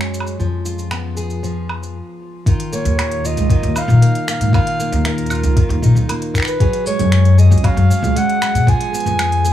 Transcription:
0.00 0.37 F#2 medium
0.00 0.39 F#3 medium
0.00 0.91 G#3 medium
0.00 1.95 G#3 medium
0.00 0.45 C#4 medium
0.00 1.22 C#4 medium
0.00 1.17 G#4 medium
0.00 1.94 G#4 medium
0.00 finger snap medium
0.14 shaker medium
0.20 low woodblock medium
0.27 shaker soft
0.39 1.95 F2 medium
0.39 1.43 F3 medium
0.39 1.95 F3 medium
0.39 shaker soft
0.65 2.45 F4 medium
0.65 shaker medium
0.79 shaker soft
0.91 1.95 B3 medium
0.91 finger snap medium
0.91 low woodblock medium
0.91 shaker soft
1.17 1.95 B3 medium
1.17 1.95 G#4 medium
1.17 shaker medium
1.30 shaker soft
1.43 2.45 F3 medium
1.43 shaker soft
1.69 low woodblock medium
1.83 shaker soft
2.46 3.50 D#3 medium
2.46 3.24 F4 medium
2.46 kick loud
2.46 closed hi-hat medium
2.46 shaker soft
2.55 7.44 A#2 medium
2.60 closed hi-hat soft
2.73 2.98 A#3 medium
2.73 3.27 C#5 loud
2.73 shaker medium
2.85 3.34 D#2 loud
2.85 closed hi-hat soft
2.85 shaker soft
2.99 4.00 A#3 medium
2.99 finger snap medium
2.99 closed hi-hat medium
2.99 low woodblock medium
2.99 shaker soft
3.11 closed hi-hat soft
3.25 4.53 F4 medium
3.25 3.80 D#5 loud
3.25 shaker medium
3.37 3.48 C#2 medium
3.37 closed hi-hat soft
3.37 shaker soft
3.50 4.53 D#3 medium
3.50 kick loud
3.50 closed hi-hat medium
3.50 shaker soft
3.58 7.35 D#4 medium
3.58 7.44 A#5 medium
3.63 3.74 D#2 medium
3.63 closed hi-hat soft
3.76 5.82 D#4 medium
3.76 4.29 F5 loud
3.76 low woodblock medium
3.76 shaker medium
3.88 3.99 A#1 loud
3.88 shaker soft
4.02 4.27 A#3 medium
4.02 closed hi-hat medium
4.02 shaker soft
4.15 closed hi-hat soft
4.28 4.79 A#3 medium
4.28 4.53 F5 loud
4.28 finger snap medium
4.28 shaker medium
4.40 4.51 G#2 medium
4.40 closed hi-hat soft
4.40 shaker soft
4.53 5.56 D#3 medium
4.53 5.30 F4 medium
4.53 5.08 F5 loud
4.53 kick loud
4.53 closed hi-hat medium
4.53 low woodblock medium
4.53 shaker soft
4.67 closed hi-hat soft
4.80 5.04 A#3 medium
4.80 shaker medium
4.92 5.41 D#2 loud
4.92 closed hi-hat soft
4.92 shaker soft
5.05 6.08 A#3 medium
5.05 5.84 A#4 medium
5.05 finger snap medium
5.05 closed hi-hat medium
5.05 shaker soft
5.18 closed hi-hat soft
5.26 closed hi-hat soft
5.26 low woodblock medium
5.31 6.60 F4 medium
5.31 shaker medium
5.35 closed hi-hat soft
5.43 5.55 C#2 medium
5.43 closed hi-hat soft
5.43 shaker soft
5.57 6.60 D#3 medium
5.57 kick loud
5.57 closed hi-hat medium
5.57 shaker soft
5.69 5.80 D#2 loud
5.69 closed hi-hat soft
5.82 5.93 A#1 medium
5.82 6.66 D#4 medium
5.82 shaker medium
5.95 6.06 C#2 medium
5.95 shaker soft
6.09 6.35 A#3 medium
6.09 closed hi-hat medium
6.09 low woodblock medium
6.09 shaker soft
6.22 closed hi-hat soft
6.34 6.83 B4 medium
6.34 finger snap soft
6.34 kick medium
6.34 shaker medium
6.38 finger snap soft
6.40 finger snap soft
6.42 finger snap medium
6.45 finger snap medium
6.45 closed hi-hat soft
6.45 shaker soft
6.60 7.63 F#3 medium
6.60 8.68 F#3 medium
6.60 7.37 G#4 medium
6.60 kick loud
6.60 closed hi-hat medium
6.60 shaker soft
6.72 9.52 G#3 medium
6.72 closed hi-hat soft
6.85 7.12 G#3 medium
6.85 9.50 C#4 medium
6.85 7.40 C#5 loud
6.85 shaker medium
6.99 7.48 F#2 loud
6.99 closed hi-hat soft
6.99 shaker soft
7.12 8.15 G#3 medium
7.12 finger snap medium
7.12 closed hi-hat medium
7.12 shaker soft
7.25 closed hi-hat soft
7.38 8.67 G#4 medium
7.38 7.66 D#5 loud
7.38 shaker medium
7.51 7.62 C#2 medium
7.51 9.52 G#4 loud
7.51 shaker soft
7.58 closed hi-hat soft
7.64 8.67 F#3 loud
7.64 8.19 F5 loud
7.64 kick loud
7.64 closed hi-hat medium
7.64 low woodblock medium
7.77 7.88 F#2 medium
7.77 closed hi-hat soft
7.90 8.73 C#4 medium
7.90 shaker medium
8.03 8.13 C#2 loud
8.03 shaker soft
8.16 8.41 G#3 medium
8.16 8.71 F#5 loud
8.16 closed hi-hat medium
8.16 shaker soft
8.29 closed hi-hat soft
8.42 8.93 G#3 medium
8.42 finger snap medium
8.42 low woodblock medium
8.42 shaker medium
8.55 8.65 B2 medium
8.55 closed hi-hat soft
8.55 shaker soft
8.67 9.52 F3 medium
8.67 9.44 G#4 medium
8.67 9.52 G#5 loud
8.67 kick loud
8.67 closed hi-hat medium
8.67 shaker soft
8.81 closed hi-hat soft
8.93 9.52 B3 medium
8.93 9.18 B3 medium
8.93 shaker medium
9.00 closed hi-hat soft
9.06 9.52 F2 medium
9.06 shaker soft
9.19 9.52 B3 medium
9.19 finger snap medium
9.19 closed hi-hat medium
9.19 low woodblock medium
9.19 shaker soft
9.32 closed hi-hat soft
9.45 9.52 G#4 medium
9.45 shaker medium

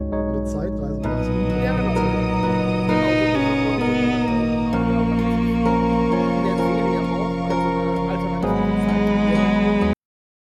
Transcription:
0.00 0.12 G#3 medium
0.00 0.12 D#4 medium
0.00 1.06 F#4 medium
0.00 0.13 C#5 medium
0.12 0.55 B1 medium
0.12 1.00 G#3 medium
0.12 1.00 D#4 medium
0.12 1.00 C#5 medium
0.58 1.01 A#1 medium
1.03 2.39 B1 medium
1.03 1.92 A#2 medium
1.03 4.72 B2 medium
1.03 2.91 F#3 medium
1.03 1.92 D#4 medium
1.03 1.93 B4 medium
1.03 4.70 D#5 medium
1.03 4.70 A#5 soft
1.03 4.70 D#6 medium
1.50 2.41 F#4 soft
1.95 2.40 A#2 medium
1.95 2.40 D#4 medium
1.95 2.88 A#4 soft
1.95 2.40 B4 medium
2.42 4.23 F#1 medium
2.42 2.87 A#2 medium
2.42 2.87 D#4 medium
2.42 3.33 F#4 soft
2.42 2.87 B4 medium
2.88 3.76 A#2 medium
2.88 3.77 D#4 medium
2.88 3.36 D#4 medium
2.88 3.80 A#4 medium
2.88 3.77 B4 medium
3.34 3.79 C#4 medium
3.34 4.26 F#4 soft
3.80 4.28 B3 medium
3.80 4.69 D#4 soft
3.80 5.65 A#4 medium
3.80 4.69 A#4 medium
3.80 4.69 D#5 medium
4.27 4.70 G#1 medium
4.27 7.04 A#3 medium
4.27 4.83 F#4 soft
4.73 6.08 A#1 medium
4.73 8.42 A#2 medium
4.73 5.61 F3 medium
4.73 5.61 C#4 medium
4.73 8.39 A#4 medium
4.73 5.62 A#4 medium
4.73 8.40 F5 soft
4.73 8.40 C#6 medium
5.19 6.11 F4 soft
5.65 6.10 F3 medium
5.65 6.10 C#4 medium
5.65 6.57 A#4 medium
5.65 6.10 A#4 medium
6.12 7.93 F1 medium
6.12 6.56 F3 medium
6.12 6.56 C#4 medium
6.12 7.03 F4 soft
6.12 6.56 C#5 medium
6.58 7.46 F3 medium
6.58 7.47 C#4 medium
6.58 7.49 A#4 medium
6.58 7.47 A#4 medium
7.04 7.95 F4 soft
7.50 8.39 F3 medium
7.50 8.39 C#4 medium
7.50 8.52 A#4 medium
7.50 8.39 A#4 medium
7.96 8.40 F#1 medium
7.96 8.52 F4 medium
8.42 9.77 G#1 loud
8.42 9.93 G#2 medium
8.42 9.31 F#3 medium
8.42 9.93 G#3 medium
8.42 9.31 B3 medium
8.42 9.93 G#4 medium
8.42 9.31 G#4 loud
8.42 9.93 F#5 medium
8.42 9.93 B5 medium
8.88 9.80 D#4 soft
9.35 9.79 F#3 medium
9.35 9.79 B3 medium
9.35 9.93 G#4 medium
9.35 9.80 G#4 medium
9.81 9.93 D#2 medium
9.81 9.93 F#3 medium
9.81 9.93 B3 medium
9.81 9.93 D#4 soft
9.81 9.93 G#4 medium

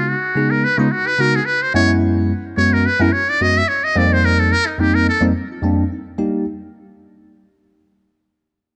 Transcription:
0.00 0.14 C#3 medium
0.00 0.14 G#3 medium
0.00 0.14 B3 medium
0.00 0.14 D#4 medium
0.00 0.11 F4 medium
0.00 0.14 F#4 medium
0.09 0.53 F#4 medium
0.35 0.64 C#3 medium
0.35 0.64 G#3 medium
0.35 0.64 B3 medium
0.35 0.65 D#4 medium
0.35 0.65 G#4 medium
0.51 0.66 A#4 medium
0.65 0.80 B4 medium
0.78 0.87 C#3 medium
0.78 0.87 G#3 medium
0.78 0.87 B3 medium
0.78 0.87 D#4 medium
0.78 0.93 D#4 medium
0.78 0.88 F4 loud
0.91 0.98 D#4 soft
0.91 1.08 F#4 medium
0.91 1.00 F#4 soft
1.05 1.12 D#4 soft
1.05 1.13 F#4 soft
1.05 1.22 B4 medium
1.18 1.38 C#3 medium
1.18 1.39 G#3 medium
1.18 1.39 B3 medium
1.18 1.39 D#4 medium
1.18 1.39 F#4 medium
1.18 1.37 A#4 medium
1.36 1.47 G#4 medium
1.46 1.55 F#4 soft
1.46 1.64 B4 medium
1.62 1.74 C5 loud
1.74 2.31 F#2 loud
1.74 2.31 G#3 loud
1.74 2.31 B3 medium
1.74 2.32 C#4 medium
1.74 2.32 E4 loud
1.74 1.92 C#5 loud
2.57 2.86 F#2 medium
2.57 2.86 G#3 medium
2.57 2.86 B3 medium
2.57 2.86 C#4 medium
2.57 2.87 F#4 medium
2.57 2.75 C#5 loud
2.73 2.88 A#4 medium
2.86 3.03 B4 loud
3.00 3.09 F#2 medium
3.00 3.09 G#3 medium
3.00 3.09 B3 medium
3.00 3.09 C#4 medium
3.00 3.10 E4 loud
3.00 3.14 A#4 medium
3.13 3.20 C#4 soft
3.13 3.21 F#4 soft
3.13 3.31 C#5 medium
3.27 3.34 C#4 soft
3.27 3.35 D#4 soft
3.27 3.44 D5 medium
3.40 3.60 F#2 medium
3.40 3.60 G#3 medium
3.40 3.61 B3 medium
3.40 3.61 C#4 medium
3.40 3.61 F#4 medium
3.40 3.59 D#5 loud
3.58 3.70 E5 loud
3.69 3.77 E4 soft
3.69 3.86 C#5 medium
3.84 3.99 D#5 loud
3.95 4.52 F2 loud
3.95 4.53 G3 medium
3.95 4.53 A#3 medium
3.95 4.53 C4 medium
3.95 4.53 D#4 loud
3.95 4.15 D5 medium
4.13 4.27 C5 loud
4.25 4.41 A#4 loud
4.40 4.54 A4 medium
4.52 4.68 A#4 loud
4.67 4.82 D#4 medium
4.79 5.07 F2 medium
4.79 5.08 G3 medium
4.79 5.08 A#3 medium
4.79 5.08 C4 medium
4.79 5.08 D#4 medium
4.79 4.96 G4 loud
4.95 5.08 A#4 loud
5.09 5.25 A4 medium
5.20 5.30 F2 loud
5.20 5.31 G3 medium
5.20 5.31 A#3 medium
5.20 5.31 C4 medium
5.20 5.31 D#4 loud
5.35 5.42 C4 soft
5.35 5.43 D4 soft
5.50 5.56 C4 soft
5.50 5.57 F4 soft
5.62 5.82 F2 medium
5.62 5.82 G3 medium
5.62 5.82 A#3 medium
5.62 5.83 C4 medium
5.62 5.83 D4 medium
5.90 5.98 C4 soft
5.90 5.99 D#4 soft
6.18 6.44 G3 medium
6.18 6.44 A#3 medium
6.18 6.44 D#4 medium
6.18 6.44 G4 medium

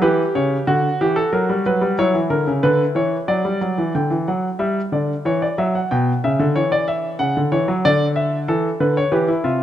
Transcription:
0.02 0.22 E3 medium
0.02 0.65 G4 medium
0.02 0.22 B4 medium
0.35 0.55 C#3 medium
0.35 0.55 C#5 medium
0.67 0.87 D3 medium
0.67 1.93 F#4 medium
1.01 1.21 E3 medium
1.01 1.16 G4 medium
1.16 1.32 A4 medium
1.33 1.48 F#3 medium
1.33 1.53 A#4 medium
1.49 1.65 G3 medium
1.66 1.81 F#3 medium
1.66 1.86 B4 medium
1.81 1.97 G3 medium
1.98 2.14 F#3 medium
1.98 3.91 E4 medium
1.98 2.18 C#5 medium
2.14 2.30 E3 medium
2.30 2.46 D3 medium
2.30 2.50 A#4 medium
2.47 2.62 C#3 medium
2.63 2.83 D3 medium
2.63 2.83 B4 medium
2.95 3.15 E3 medium
2.95 3.16 C#5 medium
3.28 3.44 F#3 medium
3.28 3.92 D5 medium
3.45 3.61 G3 medium
3.61 3.77 F#3 medium
3.78 3.94 E3 medium
3.95 4.10 D3 medium
3.95 4.15 G5 medium
4.10 4.26 E3 medium
4.28 4.48 F#3 medium
4.28 4.48 F#5 medium
4.59 4.79 G3 medium
4.59 4.79 E5 medium
4.92 5.12 D3 medium
4.92 5.12 D5 medium
5.25 5.45 E3 medium
5.25 5.41 C#5 medium
5.42 5.57 D5 medium
5.58 5.78 F#3 medium
5.58 5.73 E5 medium
5.75 5.90 F#5 medium
5.91 6.11 B2 medium
5.91 6.11 G5 medium
6.24 6.39 C#3 medium
6.24 6.43 E5 medium
6.39 6.55 D3 medium
6.56 7.18 E3 medium
6.56 6.71 C#5 medium
6.72 6.87 D5 medium
6.88 7.07 E5 medium
7.19 7.35 C#3 medium
7.19 7.39 F#5 medium
7.37 7.52 D3 medium
7.52 7.67 E3 medium
7.52 7.72 C#5 medium
7.68 7.83 F#3 medium
7.85 8.47 D3 medium
7.85 8.04 D5 loud
8.16 8.36 E5 medium
8.48 8.68 E3 medium
8.48 8.68 A4 medium
8.80 9.00 D3 medium
8.80 8.95 B4 medium
8.97 9.12 C#5 medium
9.12 9.31 E3 medium
9.12 9.27 G4 medium
9.12 9.31 B4 medium
9.28 9.43 E4 medium
9.44 9.62 C3 medium
9.44 9.62 F4 medium
9.44 9.62 E5 medium

